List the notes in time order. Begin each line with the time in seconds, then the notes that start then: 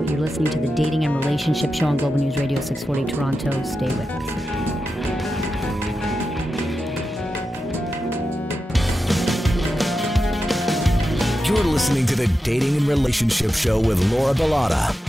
Already playing: A#3
0.00 C#4 F4 G#4
0.07 D#2 F#5, high bongo, low bongo, high conga, high timbale, maracas
0.26 C#5, high bongo, high conga, high timbale, maracas
0.36 A#3 C#4 F4 G#4
0.45 D#3 A#3 C#4 F4 F#4 D#5, high bongo, high timbale, claves, maracas
0.55 A#3 C#4 F4 G#4
0.65 F3 F5, high bongo, high conga, maracas
0.84 high bongo, high conga, high timbale, maracas
1.03 A#1 A#3 A#5, high bongo, high conga, maracas
1.22 F#3 F#5, high bongo, high conga, high timbale, claves, maracas
1.42 F#3 F#5, high conga, high timbale, maracas
1.51 A#3 C#4 F4 F#4
1.60 D#2, high bongo, low bongo, high conga, maracas
1.79 D#3 D#5, high bongo, high timbale, claves, maracas
1.89 A#3 C#4 F4 G#4
1.99 D#3 A#3 C#4 F4 F#4 D#5, high bongo, high conga, high timbale, maracas
2.08 A#3 C#4 F4 G#4
2.18 high bongo, high conga, maracas
2.37 high bongo, high conga, high timbale, claves, maracas
2.56 A#1, high bongo, high conga, high timbale, maracas
2.75 high conga, claves, maracas
2.82 high bongo
2.94 D#5, high conga, low timbale, maracas
3.03 A#3 C#4 F4 F#4
3.07 low bongo
3.13 G#1 A#5, high conga, low timbale, maracas
3.20 low bongo
3.33 low bongo, high conga, low timbale, maracas
3.42 A#3 C#4 F4 G#4, low bongo
3.51 F#3 A#3 B3 D#4 F#4 F#5, high bongo, high conga, high timbale, claves, maracas
3.61 A#3 B3 D#4 F4
3.71 G#3 G#5, high bongo, high conga, maracas
3.90 high bongo, high conga, high timbale, maracas
4.09 D#2 B3 B5, high bongo, high conga, maracas
4.28 G#3 G#5, high bongo, high conga, high timbale, claves, maracas
4.47 G#3 G#5, high conga, high timbale, maracas
4.57 A#3 B3 D#4 F#4
4.66 G#1, high bongo, low bongo, high conga, low timbale, maracas
4.86 high bongo, high timbale, claves, maracas
4.95 A#3 B3 D#4 F#4
5.05 F#3 A#3 B3 D#4 F4 F#5, high bongo, high conga, high timbale, maracas
5.14 A#3 B3 D#4 G#4
5.24 G#3 G#5, high bongo, high conga, maracas
5.43 high bongo, high conga, high timbale, claves, maracas
5.62 G#2 B3 B5, high bongo, high conga, maracas
5.81 G#3 G#5, high bongo, high conga, high timbale, claves, maracas
6.01 G#3 G#5, high conga, maracas
6.10 A#3 B3 D#4 F#4
6.20 D#2, high bongo, low bongo, high conga, high timbale, maracas
6.39 high bongo, high conga, high timbale, maracas
6.48 A#3 B3 D#4 F#4
6.58 C#3 F#3 A#3 C#4 F4 C#5, high bongo, high conga, high timbale, claves, maracas
6.67 F#3 A#3 C#4 F4
6.78 D#3 D#5, high bongo, high conga, maracas
6.96 high bongo, high conga, high timbale, maracas
7.16 A#1 F#3 F#5, high bongo, high conga, maracas
7.35 F#3 F#5, high bongo, high conga, high timbale, claves, maracas
7.54 D#3 D#5, high conga, high timbale, maracas
7.63 F#3 A#3 C#4 G#4
7.73 D#2 F3 F5, high bongo, low bongo, high conga, low timbale, maracas
7.93 high bongo, high conga, high timbale, claves, maracas
8.01 F3 F#3 A#3 C#4 F4
8.06 F5
8.11 F#3 A#3 C#4 F4 F#5, high bongo, high conga, high timbale, maracas
8.21 F#3 A#3 C#4 D#4
8.31 high bongo, high conga, maracas
8.51 high bongo, high conga, high timbale, claves, maracas
8.69 A#1, high bongo, high conga, maracas
8.89 high bongo, low conga, high timbale, claves, maracas
9.08 high conga, maracas
9.17 F#3 A#3 C#4 F#4
9.26 A#1, high bongo, low bongo, low conga, high timbale, low timbale, maracas
9.46 high bongo, low conga, high timbale, maracas
9.55 F#3 A#3 C#4 F4
9.65 D3 G#3 B3 D4 F4 D5, high bongo, high timbale, claves, maracas
9.75 G#3 B3 D4 F4
9.85 F3 F5, high bongo, high conga, maracas
10.04 high bongo, high conga, high timbale, maracas
10.22 F2 G#3 G#5, high bongo, high conga, maracas
10.42 F3 F5, high bongo, high conga, high timbale, claves, maracas
10.61 F3 F5, high conga, high timbale, maracas
10.71 G#3 B3 D4 F4
10.80 A#1, high bongo, low bongo, high conga, maracas
11.00 high bongo, high conga, high timbale, claves, maracas
11.10 G#3 B3 D4 F4
11.18 G#3 B3 D4 F4 G#5, high bongo, high conga, high timbale, maracas
11.28 B2 G#3 D4 F4
11.38 A#3 A#5, high bongo, high conga, maracas
11.57 high bongo, high conga, high timbale, claves, maracas
11.76 F2 B3 B5, high bongo, high conga, maracas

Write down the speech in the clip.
You're listening to the Dating and Relationship Show on Global News Radio 640 Toronto. Stay with us. You're listening to the Dating and Relationship Show with Laura Bilotta